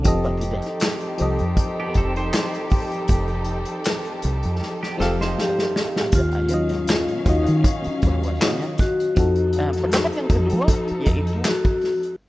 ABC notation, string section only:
X:1
M:4/4
L:1/8
Q:"Swing 16ths" 1/4=79
K:Fphr
V:1 name="String section"
[F,E=G=A]8- | [F,E=G=A]8 | [E,Df]8 | [F,E=A]8 |]